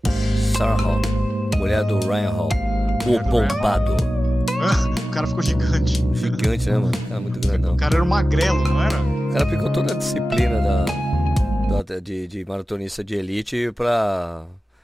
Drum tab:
CC |x---------------|----------------|----------------|
HH |x-x-x-x-x-x-x-x-|x-x-x-x-x-x-x-x-|x-x-x-x-x-x-x-x-|
SD |---ro-------o---|---ro-------o---|---ro-------o---|
BD |o-----o---o-----|o--o------o-----|o-----o---o---o-|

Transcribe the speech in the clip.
Sarah Hall, mulher do Ryan Hall. Mulher o bombado. o cara ficou gigante. Gigante, né, mano? O cara é muito grandão. O cara era um magrelo, não era? O cara pegou toda a disciplina da, da de, de maratonista de elite pra